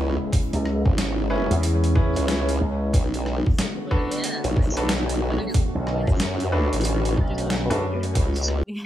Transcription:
Already playing: C#2 C#3 G#3 B3 E4, sub drop
0.33 C#4, kick, closed hi-hat
0.53 C#2, closed hi-hat
0.65 cross-stick
0.86 G#1, kick
0.98 snare, closed hi-hat
1.30 G1 C#4 E4 G#4 B4
1.50 E2, closed hi-hat
1.63 closed hi-hat
1.84 closed hi-hat
1.95 C#4 E4 G#4 B4, kick
2.16 C#2, closed hi-hat
2.28 C#4 E4 G#4 B4, snare, closed hi-hat
2.49 closed hi-hat
2.61 C#2
2.94 B1 D3 A3 B3 F#4, kick, closed hi-hat
3.14 closed hi-hat
3.26 cross-stick
3.46 kick
3.58 snare, closed hi-hat
3.91 D4 F#4 A4 B4, kick
4.11 closed hi-hat
4.24 closed hi-hat
4.44 B1, closed hi-hat
4.57 kick
4.77 D4 F#4 A4 B4, closed hi-hat
4.89 snare, closed hi-hat
5.09 closed hi-hat
5.54 C#4, kick, closed hi-hat
5.75 B1
5.87 cross-stick
6.07 F#2, kick
6.20 snare, closed hi-hat
6.40 closed hi-hat
6.52 D4 F#4 A4 B4
6.73 A1, closed hi-hat
6.81 closed hi-hat
6.85 closed hi-hat
7.05 closed hi-hat
7.17 B1, kick
7.38 closed hi-hat
7.50 snare, closed hi-hat
7.70 F#2 D4 F#4 A4 B4, closed hi-hat
8.03 closed hi-hat
8.15 C#2 C#3 G#3 B3 E4, kick, closed hi-hat
8.36 closed hi-hat
8.48 cross-stick

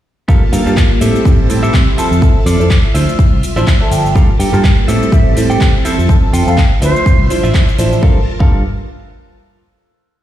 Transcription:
0.28 G3 A#3 F4 G4 A4 A#4 F5 A5, kick, shaker
0.53 G2 G4 A4 A#4 F5, open hi-hat, shaker
0.66 G2 G3 A#3 F4 A5, shaker
0.77 kick, clap, shaker
1.01 A2 G3 C4 E4 G4 A4 C5 E5 A5, open hi-hat, shaker
1.16 shaker
1.25 A1 G3 C4 E4 A4, kick, shaker
1.49 A2 G3 C4 E4 A4, open hi-hat, shaker
1.63 G4 A4 C5 E5, shaker
1.74 C3, kick, clap, shaker
1.98 F3 C4 E4 F4 A4 C5 E5, muted fingered electric bass stroke, open hi-hat, shaker
2.11 F2, shaker
2.22 F3 C4 A4 E5, kick, shaker
2.35 muted fingered electric bass stroke
2.46 F2 F4 A4 C5 D5, open hi-hat, shaker
2.60 F2 F3 C4 E4 A4, shaker
2.70 kick, clap, shaker
2.94 D2 F3 D4 E4 F4 C5 D5 E5 C6, open hi-hat, shaker
3.09 shaker
3.19 C2, kick, shaker
3.32 C2
3.43 open hi-hat, shaker
3.56 A1 F3 D4 E4 F4 C5 D5 E5, shaker
3.67 E5, kick, clap, shaker
3.81 F3 D4 A4 E5
3.91 G1 G5, open hi-hat, shaker
4.05 muted clean electric guitar stroke, shaker
4.15 G3 A#3 F4 G4 A4 A#4 F5 A5, kick, shaker
4.39 G2 G4 A4 A#4 G5, open hi-hat, shaker
4.53 G2 G3 A#3 F4 A5, shaker
4.64 kick, clap, shaker
4.88 A2 G3 C4 E4 G4 A4 C5 E5, open hi-hat, shaker
5.03 shaker
5.12 A1 G3 C4 E4 A4 E5, kick, shaker
5.36 A2 G3 C4 E4 A4, open hi-hat, shaker
5.50 G4 A4 C5 G5, shaker
5.61 C3, kick, clap, shaker
5.84 F3 C4 E4 F4 A4 C5 E5, muted fingered electric bass stroke, open hi-hat, shaker
5.98 F2, shaker
6.09 F3 C4 A4 E5, kick, shaker
6.22 muted fingered electric bass stroke
6.33 F2 F4 A4 C5 G5, open hi-hat, shaker
6.47 F2 F3 C4 E4 A4 F5, shaker
6.58 kick, clap, shaker
6.81 D2 F3 D4 E4 F4 C5 D5 E5 C6, open hi-hat, shaker
6.96 shaker
7.06 C2, kick, shaker
7.19 C2
7.30 F3 D4 E4 C5, open hi-hat, shaker
7.43 A1 F4 C5 D5 E5, shaker
7.54 F3 D4 E4 C5, kick, clap, shaker
7.69 shaker
7.78 A1 F3 D4 E4 C5, open hi-hat, shaker
7.92 muted clean electric guitar stroke, shaker
8.02 G2 G3 A#3 F4 A4 A#4 F5 A5, kick
8.39 G2 G3 A#3 F4 A4 A#4 F5, kick

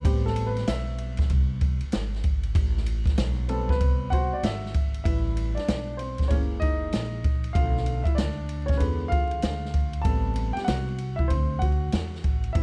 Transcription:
0.04 A1 G3 B3 C4 G4, kick, ride
0.26 A4, snare
0.36 ride
0.46 B4
0.56 snare, ride
0.67 B1 E5, snare, hi-hat pedal, ride
0.98 ride
1.17 kick, snare, ride
1.30 C2, kick, ride
1.61 kick, ride
1.81 muted upright bass stroke, ride
1.92 G#1, snare, hi-hat pedal, ride
2.15 snare
2.24 kick, ride
2.43 ride
2.55 A1, kick, ride
2.77 snare
2.86 ride
3.06 kick, snare, ride
3.18 B1, snare, hi-hat pedal, ride
3.48 G3 B3 C4 A4, ride
3.69 B4, kick, snare
3.80 C2, kick, ride
4.10 F#4 C5 F#5, kick, ride
4.32 D5, muted upright bass stroke
4.43 G#1 E5, snare, hi-hat pedal, ride
4.66 snare
4.74 kick, ride
4.94 ride
5.04 A1 E3 G3 E4 B4 E5, kick, ride
5.37 ride
5.55 D4 D5, muted upright bass stroke, snare, ride
5.68 B1, snare, hi-hat pedal, ride
5.97 C4 C5, ride
6.18 kick, snare, ride
6.28 F#1 E3 G#3 A#3 C#4 C#5, kick, ride
6.60 D#4 D#5, kick, ride
6.93 A#1, snare, hi-hat pedal, ride
7.24 kick, ride
7.44 ride
7.53 B1 D3 F3 A3 F4 F5, kick, ride
7.77 snare
7.86 ride
8.04 E4 E5, kick, ride
8.15 D2 D4 D5, snare, hi-hat pedal, ride
8.49 ride
8.66 C#4 C#5, kick, ride
8.71 snare
8.77 E2 D3 F3 G#3 B3 B4, ride
9.08 F4 F5, kick, ride
9.31 ride
9.42 D2, snare, hi-hat pedal, ride
9.65 snare
9.74 kick, ride
9.93 ride
10.02 A1 C3 G3 B3 A4 A5, kick, ride
10.36 ride
10.53 G4 G5, ride
10.57 snare
10.64 C2 F#4 F#5, snare, hi-hat pedal, ride
10.98 ride
11.16 E4 E5, kick
11.28 D2 C4 C5, kick, ride
11.59 F#4 F#5, kick, ride
11.92 E2, snare, hi-hat pedal, ride
12.15 snare
12.24 A1, kick, ride
12.44 ride
12.53 A1 G3 B3 C4 E4 E5, kick, ride

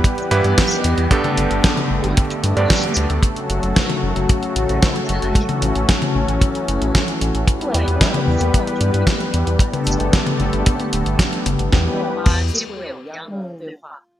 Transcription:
Already playing: E3 G3 B3 E4 G4 B4
0.04 kick, closed hi-hat
0.18 closed hi-hat
0.31 G2 E3 B3 E4 G4 B4, closed hi-hat
0.44 G2, closed hi-hat
0.58 kick, snare, closed hi-hat
0.71 closed hi-hat
0.84 E2, closed hi-hat
0.98 E2, closed hi-hat
1.11 G2 D3 A3 B3 D4 G4 A4, kick, closed hi-hat
1.24 closed hi-hat, high tom
1.37 G1, closed hi-hat
1.51 G1, closed hi-hat
1.64 kick, snare, closed hi-hat
1.77 closed hi-hat, high tom
1.90 G1
2.04 G1, closed hi-hat
2.17 kick, closed hi-hat
2.30 closed hi-hat
2.44 G2, closed hi-hat
2.57 G2 B3 D4 G4 D5, closed hi-hat
2.70 kick, snare, closed hi-hat
2.83 closed hi-hat
2.97 D2, closed hi-hat
3.10 D2, closed hi-hat
3.23 C#3 F#3 F#4, kick, closed hi-hat
3.36 closed hi-hat
3.50 F#1, closed hi-hat
3.63 F#1, closed hi-hat
3.76 kick, snare, closed hi-hat
3.90 closed hi-hat, high tom
4.03 F#1
4.16 F#1, closed hi-hat
4.29 kick, closed hi-hat
4.43 closed hi-hat
4.56 A1, closed hi-hat
4.69 A1, closed hi-hat
4.82 kick, snare, closed hi-hat
4.96 closed hi-hat
5.09 F#1, closed hi-hat
5.22 F#1, closed hi-hat
5.35 E3 C#4, kick, closed hi-hat
5.49 closed hi-hat, high tom
5.62 A1, closed hi-hat
5.75 A1, closed hi-hat
5.89 kick, snare, closed hi-hat
6.02 closed hi-hat, high tom
6.15 A1
6.28 A1, closed hi-hat
6.41 kick, closed hi-hat
6.55 closed hi-hat
6.68 F#1, closed hi-hat
6.82 A1, closed hi-hat
6.95 kick, snare, closed hi-hat
7.08 closed hi-hat
7.21 A1, closed hi-hat
7.35 A1, closed hi-hat
7.48 G3 B3 G4 B4, kick, closed hi-hat
7.61 closed hi-hat
7.74 E2, closed hi-hat
7.88 E2, closed hi-hat
8.01 kick, snare, closed hi-hat
8.14 closed hi-hat, high tom
8.27 E2
8.41 E2, closed hi-hat
8.54 kick, closed hi-hat
8.67 closed hi-hat
8.81 G2, closed hi-hat
8.94 G2, closed hi-hat
9.07 kick, snare, closed hi-hat
9.20 closed hi-hat
9.34 E2, closed hi-hat
9.47 E2, closed hi-hat
9.59 D3 A3 B3 G4 A4, kick, closed hi-hat
9.73 closed hi-hat, high tom
9.87 G1, closed hi-hat
10.00 G1, closed hi-hat
10.13 kick, snare, closed hi-hat
10.27 closed hi-hat, high tom
10.40 G1, closed hi-hat
10.53 G1, closed hi-hat
10.66 kick, closed hi-hat
10.80 closed hi-hat
10.93 D1, closed hi-hat
11.06 G1, closed hi-hat
11.19 kick, snare, closed hi-hat
11.33 closed hi-hat
11.46 G1, closed hi-hat, high tom
11.59 G1, closed hi-hat
11.72 E2 E3 G3 B3 G4 B4, kick, snare
12.26 E2, kick, crash

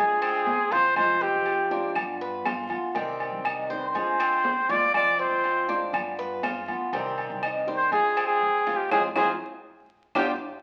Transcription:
Already playing: D2 D3 G#3 C4 F4 G#4
0.22 C4, low agogo, claves
0.46 D2, muted steel-string acoustic guitar stroke, low timbale
0.71 C2 G#3 C4 F4 C5, low agogo
0.96 F2 C3 F3 G#3 C4 F4 C5, low agogo, claves
1.21 C4 G4
1.33 F2
1.46 F3 G#3 C4 F4, low agogo
1.71 F3 G#3 C4 D4 F4
1.95 G2 G3 B3 F4, low agogo, claves
2.21 B4
2.45 G2 F4, muted steel-string acoustic guitar stroke, low timbale, low agogo, claves
2.69 D2 B3 F4, low agogo
2.94 C2 C3 D#3 G3 C4 G4, low agogo
3.20 low agogo
3.32 C2
3.44 D#3 G3 C4 D#4 G4, low agogo, claves
3.69 D#3 G3 C4 G4 C5
3.79 C5
3.95 D2 D3 G#3 C4 F4 G#4, low agogo
4.20 C4, low agogo, claves
4.44 D2, muted steel-string acoustic guitar stroke, low timbale
4.69 D#2 G#3 C4 F4 D5, low agogo
4.94 F2 C3 F3 G#3 C4 F4 D5, low agogo, claves
5.19 C4 C5
5.31 F2
5.43 F3 G#3 C4 F4, low agogo
5.68 F3 G#3 C4 D4 F4
5.93 G2 G3 B3 F4, low agogo, claves
6.19 B4
6.43 G2 F4, muted steel-string acoustic guitar stroke, low timbale, low agogo, claves
6.68 D2 B3 F4, low agogo
6.92 C2 C3 D#3 G3 C4 G4, low agogo
7.18 low agogo
7.30 C2
7.43 D#3 G3 C4 D#4 G4, low agogo, claves
7.67 D#3 G3 C4 G4 C5
7.76 C5
7.92 D2 D3 G#3 C4 F4 G#4, low agogo
8.17 C4, low agogo, claves
8.26 G#4
8.42 D2, muted steel-string acoustic guitar stroke
8.67 D2 G#3 C4 F4, low agogo
8.77 G4
8.91 F2 F3 G#3 C4 F4 G#4, high timbale, claves
9.16 F2 F3 G#3 C4 F4 G#4, high timbale, claves
10.15 G1 G3 B3 D4 F4 G4, high timbale, claves

